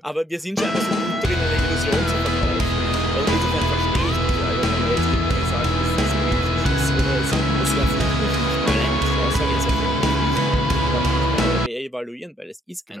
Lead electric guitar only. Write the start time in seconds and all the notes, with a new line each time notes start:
0.58 E5
1.25 F#5
1.94 E5
2.60 D#5
3.29 B4
3.96 E5
5.98 E5
6.65 F#5
7.32 E5
8.00 D#5
8.67 C#5
9.34 B4
11.39 E5